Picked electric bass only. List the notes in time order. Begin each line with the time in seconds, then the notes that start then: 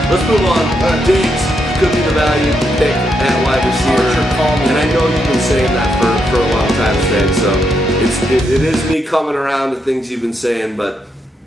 0.04 C#2
0.21 D#1
0.39 D#1
0.55 F#1
0.73 D#1
0.90 D#1
1.07 D#1
1.24 D#1
1.41 D#1
1.58 D#1
1.76 D#1
1.93 F#1
2.10 D#1
2.27 D#1
2.44 D#1
2.61 C#2
2.78 B1
2.95 B1
3.12 B1
3.30 D#2
3.46 B1
3.63 B1
3.80 B1
3.97 B1
4.14 B1
4.32 B1
4.49 B1
4.65 D#2
4.83 B1
5.00 B1
5.17 B1
5.36 B1
5.51 G#1
5.68 F#1
5.85 F#1
6.02 A#1
6.19 F#1
6.35 F#1
6.52 F#1
6.70 F#1
6.87 F#1
7.03 F#1
7.20 F#1
7.39 A#1
7.54 F#1
7.71 F#1
7.89 F#1
8.07 F#1
8.23 F#1
8.40 D#1
8.56 D#1
8.75 D#1